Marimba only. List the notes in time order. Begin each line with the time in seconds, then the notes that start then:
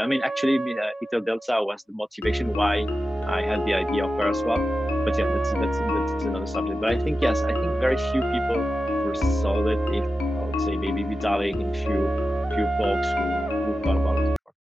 2.22 F4
2.55 D#4
2.88 F4
3.23 G#4
3.56 F4
3.89 C#4
4.22 D#4
4.56 C#4
4.89 D#4
5.22 F4
5.56 C#4
5.89 D#4
6.22 C#4
6.55 D#4
6.88 F4
7.22 D#4
7.56 F4
7.89 G#4
8.22 F4
8.55 C#4
8.88 D#4
9.22 C#4
9.55 D#4
9.87 F4
10.20 C#4
10.54 D#4
10.87 C#4
11.20 D#4
11.53 F4
11.86 D#4
12.18 F4
12.51 G#4
12.84 F4
13.17 C#4
13.51 D#4
13.84 C#4
14.17 D#4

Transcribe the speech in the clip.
I mean, actually, uh, Ether Delta was the motivation why I had the idea of Paraswap. But yeah, that's that's that's another subject. But I think yes, I think very few people foresaw it. If I would say maybe Vitalik and few few folks who who thought about it before.